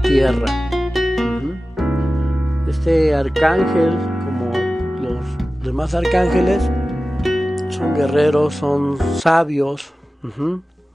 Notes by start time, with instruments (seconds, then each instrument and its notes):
Already playing: upright bass A#1, upright piano F#3 A#3 C#4 D#4 F4
0.04 hollow-body jazz guitar F#4
0.28 hollow-body jazz guitar A#3
0.47 hollow-body jazz guitar C#4
0.72 hollow-body jazz guitar F4
0.96 hollow-body jazz guitar F#4
1.18 hollow-body jazz guitar A#3
1.77 upright bass C#2, upright piano G#3 B3 C#4 D#4 E4
3.36 hollow-body jazz guitar A#4
3.57 upright bass F#2, upright piano G#3 A#3 C#4 E4 F#4
4.54 hollow-body jazz guitar F#4
4.79 upright bass E2
5.09 upright bass C#2
5.40 upright bass B1
6.05 hollow-body jazz guitar A#4
6.27 upright piano A#3 B3 C#4 D#4
6.32 upright piano F#4
6.59 upright bass C#2
6.89 upright bass C2
7.19 upright bass F#2
7.25 hollow-body jazz guitar F#4
7.79 upright piano B3 C#4 F5
8.99 upright bass F2, upright piano G#3 B3 D#4 F4 G4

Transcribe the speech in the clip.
tierra. Este arcángel, como los demás arcángeles, son guerreros, son sabios